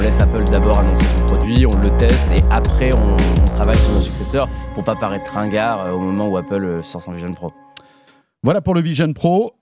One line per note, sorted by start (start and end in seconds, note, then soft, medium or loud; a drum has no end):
0.00 0.73 A#1 loud
0.00 3.72 C#4 medium
0.00 3.74 C5 medium
0.00 3.75 G#5 medium
0.19 kick loud
0.19 closed hi-hat medium
0.47 closed hi-hat medium
0.63 cross-stick soft
0.74 1.00 A#1 loud
0.74 closed hi-hat medium
1.01 1.43 A#1 loud
1.01 snare loud
1.01 closed hi-hat medium
1.18 closed hi-hat medium
1.28 closed hi-hat medium
1.55 kick loud
1.55 closed hi-hat medium
1.72 2.09 A#1 medium
1.72 closed hi-hat medium
1.83 cross-stick soft
1.99 kick medium
1.99 cross-stick soft
1.99 closed hi-hat soft
2.10 2.24 C#2 medium
2.10 snare loud
2.10 closed hi-hat medium
2.27 2.63 A#1 medium
2.37 kick loud
2.37 closed hi-hat medium
2.65 2.91 G#1 medium
2.65 kick medium
2.65 cross-stick soft
2.65 closed hi-hat medium
2.92 3.34 A#1 loud
2.92 closed hi-hat medium
3.19 snare loud
3.19 closed hi-hat medium
3.36 3.45 A#1 loud
3.36 kick loud
3.47 3.73 A#1 loud
3.47 closed hi-hat medium
3.63 closed hi-hat soft
3.74 4.00 A#1 loud
3.74 5.88 C#4 medium
3.74 3.96 C#4 medium
3.74 3.96 F4 medium
3.74 3.96 G#4 medium
3.74 3.96 C5 medium
3.74 kick loud
3.74 snare loud
3.74 crash medium
3.74 impact medium
3.84 5.88 C5 medium
3.93 5.89 G#5 medium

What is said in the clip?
laisse Apple d'abord annoncer son produit, on le teste et après on, on travaille sur nos successeurs pour pas paraître ringard euh, au moment où Apple sort son Vision Pro. Voilà pour le Vision Pro.